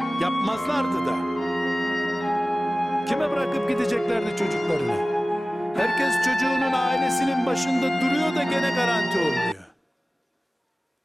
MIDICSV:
0, 0, Header, 1, 4, 480
1, 0, Start_track
1, 0, Tempo, 906344
1, 258, Time_signature, 3, 2, 24, 8
1, 734, Tempo, 860832
1, 2174, Tempo, 898204
1, 3134, Tempo, 860832
1, 4094, Tempo, 983607
1, 4574, Tempo, 904977
1, 5130, End_track
2, 0, Start_track
2, 0, Title_t, "Violin"
2, 0, Program_c, 0, 40
2, 5, Note_on_c, 0, 85, 87
2, 255, Note_on_c, 0, 84, 84
2, 263, Note_off_c, 0, 85, 0
2, 733, Note_off_c, 0, 84, 0
2, 735, Note_on_c, 0, 82, 91
2, 1204, Note_off_c, 0, 82, 0
2, 1207, Note_on_c, 0, 80, 93
2, 1685, Note_on_c, 0, 73, 98
2, 1693, Note_off_c, 0, 80, 0
2, 2177, Note_on_c, 0, 77, 103
2, 2185, Note_off_c, 0, 73, 0
2, 2662, Note_on_c, 0, 80, 96
2, 2670, Note_off_c, 0, 77, 0
2, 2901, Note_off_c, 0, 80, 0
2, 3139, Note_on_c, 0, 81, 127
2, 3610, Note_on_c, 0, 79, 127
2, 3618, Note_off_c, 0, 81, 0
2, 4096, Note_on_c, 0, 77, 121
2, 4103, Note_off_c, 0, 79, 0
2, 4563, Note_off_c, 0, 77, 0
2, 4566, Note_on_c, 0, 82, 127
2, 5050, Note_on_c, 0, 81, 125
2, 5058, Note_off_c, 0, 82, 0
2, 5130, Note_off_c, 0, 81, 0
2, 5130, End_track
3, 0, Start_track
3, 0, Title_t, "Grand piano"
3, 0, Program_c, 1, 0
3, 0, Control_c, 1, 64, 127
3, 0, Note_on_c, 1, 43, 58
3, 0, Note_on_c, 1, 58, 48
3, 0, Note_on_c, 1, 60, 46
3, 0, Note_on_c, 1, 64, 51
3, 0, Note_on_c, 1, 70, 48
3, 3, Note_off_c, 1, 58, 0
3, 3, Note_on_c, 1, 58, 53
3, 88, Note_off_c, 1, 60, 0
3, 137, Note_on_c, 1, 60, 48
3, 204, Note_off_c, 1, 58, 0
3, 237, Note_off_c, 1, 43, 0
3, 253, Note_on_c, 1, 41, 66
3, 258, Note_off_c, 1, 60, 0
3, 267, Control_c, 1, 64, 0
3, 271, Note_off_c, 1, 64, 0
3, 273, Note_off_c, 1, 70, 0
3, 357, Control_c, 1, 64, 127
3, 380, Note_on_c, 1, 60, 52
3, 499, Note_on_c, 1, 65, 52
3, 570, Note_off_c, 1, 60, 0
3, 624, Note_on_c, 1, 68, 53
3, 688, Note_off_c, 1, 65, 0
3, 739, Note_on_c, 1, 65, 57
3, 812, Note_off_c, 1, 68, 0
3, 867, Note_on_c, 1, 60, 55
3, 931, Note_off_c, 1, 65, 0
3, 986, Note_on_c, 1, 56, 56
3, 1054, Note_off_c, 1, 60, 0
3, 1108, Note_on_c, 1, 60, 54
3, 1173, Note_off_c, 1, 56, 0
3, 1223, Note_on_c, 1, 56, 53
3, 1292, Note_off_c, 1, 60, 0
3, 1334, Note_on_c, 1, 60, 53
3, 1409, Note_off_c, 1, 56, 0
3, 1447, Note_on_c, 1, 56, 58
3, 1523, Note_off_c, 1, 60, 0
3, 1570, Note_on_c, 1, 60, 58
3, 1640, Note_off_c, 1, 56, 0
3, 1665, Note_off_c, 1, 41, 0
3, 1688, Note_on_c, 1, 37, 74
3, 1690, Note_off_c, 1, 60, 0
3, 1699, Control_c, 1, 64, 0
3, 1794, Control_c, 1, 64, 127
3, 1805, Note_on_c, 1, 65, 59
3, 1923, Note_on_c, 1, 56, 66
3, 2000, Note_off_c, 1, 65, 0
3, 2048, Note_on_c, 1, 68, 59
3, 2122, Note_off_c, 1, 56, 0
3, 2172, Note_on_c, 1, 65, 66
3, 2244, Note_off_c, 1, 68, 0
3, 2293, Note_on_c, 1, 56, 68
3, 2365, Note_off_c, 1, 65, 0
3, 2406, Note_on_c, 1, 44, 63
3, 2487, Note_off_c, 1, 56, 0
3, 2527, Note_on_c, 1, 65, 69
3, 2605, Note_off_c, 1, 44, 0
3, 2652, Note_on_c, 1, 56, 65
3, 2726, Note_off_c, 1, 65, 0
3, 2768, Note_on_c, 1, 65, 66
3, 2848, Note_off_c, 1, 56, 0
3, 2887, Note_on_c, 1, 56, 67
3, 2965, Note_off_c, 1, 65, 0
3, 3005, Note_on_c, 1, 65, 67
3, 3082, Note_off_c, 1, 56, 0
3, 3113, Note_off_c, 1, 37, 0
3, 3126, Note_on_c, 1, 38, 84
3, 3128, Note_off_c, 1, 65, 0
3, 3143, Control_c, 1, 64, 0
3, 3228, Control_c, 1, 64, 127
3, 3244, Note_on_c, 1, 65, 66
3, 3372, Note_on_c, 1, 69, 73
3, 3439, Note_off_c, 1, 65, 0
3, 3497, Note_on_c, 1, 72, 74
3, 3561, Note_off_c, 1, 69, 0
3, 3612, Note_on_c, 1, 69, 77
3, 3682, Note_off_c, 1, 72, 0
3, 3737, Note_on_c, 1, 65, 78
3, 3799, Note_off_c, 1, 69, 0
3, 3853, Note_on_c, 1, 60, 75
3, 3924, Note_off_c, 1, 65, 0
3, 3974, Note_on_c, 1, 65, 76
3, 4047, Note_off_c, 1, 60, 0
3, 4097, Note_on_c, 1, 60, 68
3, 4166, Note_off_c, 1, 65, 0
3, 4213, Note_on_c, 1, 65, 72
3, 4284, Note_off_c, 1, 60, 0
3, 4332, Note_on_c, 1, 60, 74
3, 4409, Note_off_c, 1, 65, 0
3, 4459, Note_on_c, 1, 65, 76
3, 4528, Note_off_c, 1, 60, 0
3, 4552, Note_off_c, 1, 38, 0
3, 4573, Note_on_c, 1, 34, 92
3, 4576, Note_off_c, 1, 65, 0
3, 4585, Control_c, 1, 64, 0
3, 4662, Control_c, 1, 64, 127
3, 4699, Note_on_c, 1, 65, 72
3, 4820, Note_on_c, 1, 67, 77
3, 4891, Note_off_c, 1, 65, 0
3, 4940, Note_on_c, 1, 70, 82
3, 5009, Note_off_c, 1, 67, 0
3, 5064, Note_on_c, 1, 67, 80
3, 5128, Note_off_c, 1, 70, 0
3, 5130, Note_off_c, 1, 34, 0
3, 5130, Note_off_c, 1, 67, 0
3, 5130, End_track
4, 0, Start_track
4, 0, Title_t, "Cello"
4, 0, Program_c, 2, 42
4, 0, Note_on_c, 2, 52, 56
4, 240, Note_off_c, 2, 52, 0
4, 251, Note_on_c, 2, 53, 66
4, 3109, Note_off_c, 2, 53, 0
4, 3127, Note_on_c, 2, 53, 95
4, 5130, Note_off_c, 2, 53, 0
4, 5130, End_track
0, 0, End_of_file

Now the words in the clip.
Yapmazlardı da. Kime bırakıp gideceklerdi çocuklarını? Herkes çocuğunun ailesinin başında duruyor da gene garanti olmuyor.